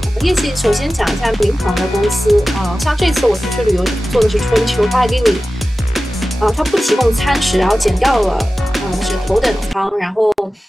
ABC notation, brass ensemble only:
X:1
M:4/4
L:1/16
Q:1/4=172
K:Bm
V:1 name="Brass ensemble"
z6 z [F,CF]2 z6 z | z2 [B,FB]4- [B,FB] [B,FB] z8 | z2 [B,FB] z4 [B,FB]2 z6 z | z2 [B,FB]4- [B,FB] [B,FB] z8 |
z12 z [B,FB]3 | z2 [F,CF]4- [F,CF] [F,CF] z8 | z2 [F,CF] z4 [F,CF]2 z6 z |]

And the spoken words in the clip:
啊，业绩首先讲一下民航的公司啊，像这次我出去旅游坐的是春秋，他还给你，啊，他不提供餐食，然后减掉了，呃，是头等舱，然后，